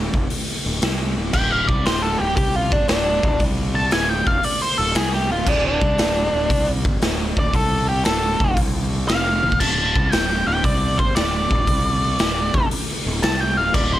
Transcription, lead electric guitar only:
1.34 1.51 G5 loud
1.50 1.67 F5 medium
1.67 1.86 D5 medium
1.86 2.02 C5 medium
2.02 2.19 A4 medium
2.18 2.35 G4 medium
2.36 2.56 G4 loud
2.56 2.72 F4 medium
2.72 2.88 D4 medium
2.89 3.39 D4 medium
3.75 3.92 A5 medium
3.93 4.09 G#5 medium
4.09 4.27 G5 medium
4.27 4.44 F5 medium
4.44 4.62 D5 loud
4.62 4.78 C5 medium
4.78 4.95 A4 medium
4.96 5.12 G#4 medium
5.14 5.30 G4 medium
5.32 5.48 F4 medium
5.49 5.65 D4 medium
5.66 6.66 D4 loud
7.39 7.54 D5 loud
7.54 7.88 A4 loud
7.89 8.05 G4 medium
8.05 8.56 A4 loud
9.08 9.59 F5 loud
9.60 10.12 A5 loud
10.12 10.46 G5 medium
10.48 10.64 G5 medium
10.65 10.99 D5 loud
10.98 11.15 C5 medium
11.15 12.67 D5 medium
13.23 13.41 A5 loud
13.41 13.57 G5 medium
13.57 13.74 F5 medium
13.74 13.91 D5 loud
13.93 13.99 C5 loud

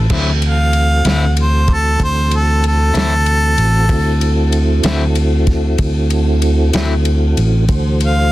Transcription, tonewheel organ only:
0.10 3.86 E3 medium
0.10 3.86 C4 medium
0.10 3.86 F#4 medium
0.10 3.86 A4 medium
3.89 7.65 C4 medium
3.89 7.65 E4 medium
3.89 7.65 F#4 medium
3.89 7.65 A4 medium
7.70 8.32 E3 medium
7.70 8.32 F#4 medium
7.70 8.32 A4 medium
7.70 8.32 C5 medium

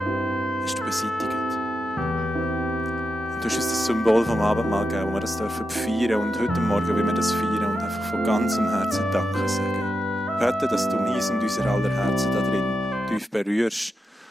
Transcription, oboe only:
0.00 0.83 C5 soft
0.81 1.99 A4 soft
1.98 5.75 G4 soft
6.11 6.51 B4 soft
6.50 7.78 A4 soft
7.77 8.53 F5 medium
8.52 8.93 E5 soft
8.92 9.33 D5 soft
9.34 9.83 C5 soft
9.82 10.30 B4 soft
10.29 11.16 E5 medium
11.14 11.58 D5 soft
11.60 12.93 D5 medium
12.92 13.18 C5 soft

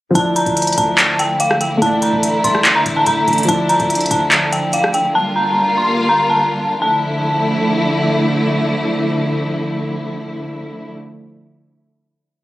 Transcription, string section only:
0.15 6.78 D3 medium
0.15 1.80 F3 medium
0.15 5.11 A3 medium
0.15 5.11 E4 loud
1.82 3.47 E3 medium
3.48 5.13 F3 medium
5.15 6.80 G3 medium
5.15 6.80 A#3 medium
5.15 6.80 F4 medium
6.82 10.91 D3 medium
6.82 10.91 F3 medium
6.82 10.91 A3 medium
6.82 10.91 E4 loud

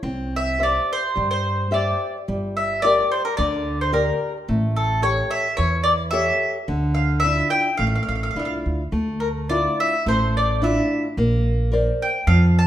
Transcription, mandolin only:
0.36 0.63 E5 medium
0.63 0.89 D5 medium
0.93 1.29 C5 medium
1.31 1.69 C5 medium
1.74 2.12 D5 medium
2.57 2.82 E5 medium
2.82 3.10 D5 medium
3.12 3.24 C5 medium
3.25 3.37 A#4 medium
3.37 3.77 D5 medium
3.81 3.93 C5 medium
3.94 4.32 A#4 medium
4.76 5.01 A4 medium
5.03 5.33 C#5 medium
5.31 5.56 E5 medium
5.57 5.83 C#5 medium
5.84 5.91 D5 medium
6.11 6.50 E5 medium
6.94 7.19 F5 medium
7.20 7.48 E5 medium
7.50 7.77 G5 medium
7.77 7.85 F5 medium
7.95 8.02 F5 soft
8.03 8.07 F5 soft
8.09 8.14 F5 soft
8.15 8.22 F5 soft
8.23 8.29 F5 medium
8.31 8.38 F5 soft
8.39 8.44 F5 soft
8.45 8.53 F5 soft
9.20 9.28 A#4 medium
9.49 9.76 D5 medium
9.80 10.04 E5 medium
10.08 10.34 C5 medium
10.37 10.61 D5 medium
10.64 11.02 E5 medium
12.02 12.26 G5 medium
12.27 12.57 F5 medium
12.59 12.67 A5 medium

